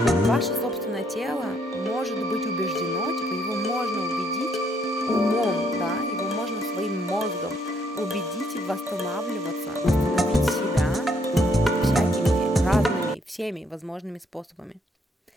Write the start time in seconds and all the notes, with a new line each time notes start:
Already playing: F4 A#4
0.05 F2 G3 A#3 D4 F4 A#4, low woodblock, shaker
0.24 A#2 A#4, high conga, shaker
0.34 C4 D4 F4 D6
0.39 A4 D5
0.55 C4
0.84 C5
0.97 A4
1.27 C4
1.43 C4
1.73 C5
1.86 A4
2.16 C4
2.33 C4
2.63 C5
2.75 A4
3.05 C4
3.22 C4
3.51 C5
3.65 A4
3.94 C4
4.11 C4
4.41 C5
4.54 A4
4.84 C4
5.01 C4
5.08 A#3 D4 F4
5.14 G4 D5
5.31 D5
5.43 A#4
5.72 D4
5.90 D4
6.19 D5
6.31 A#4
6.61 D4
6.78 D4
7.08 D5
7.21 A#4
7.51 D4
7.68 D4
7.97 D5
8.11 A#4
8.40 D4
8.57 D4
8.87 D5
8.99 A#4
9.29 D4
9.46 D4
9.75 D5
9.84 D2 F3 A3 C4
9.88 C4 D4 A4, kick, shaker
10.06 C4
10.18 low conga, low woodblock, shaker
10.34 D2 C5, high conga, shaker
10.48 A4, cross-stick, shaker
10.77 C2 C4, kick, shaker
10.94 C4, shaker
11.07 low woodblock, shaker
11.24 C5
11.33 F3 A3 C4 A4, kick, low conga, shaker
11.39 D4 A4
11.54 A1, shaker
11.67 C4, cross-stick, shaker
11.83 C2 C4
11.96 F2, high conga, low woodblock, shaker
12.13 C5, shaker
12.22 F3 A3 C4 A4
12.26 D4 A4, kick, shaker
12.56 C4, kick, low conga, shaker
12.72 D2 C4, high conga, shaker
12.85 cross-stick, low woodblock, shaker
13.03 C5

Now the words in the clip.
ваше собственное тело может быть убеждено, типа его можно убедить умом, да, его можно своим мозгом убедить восстанавливаться, восстановить себя всякими разными, всеми возможными способами.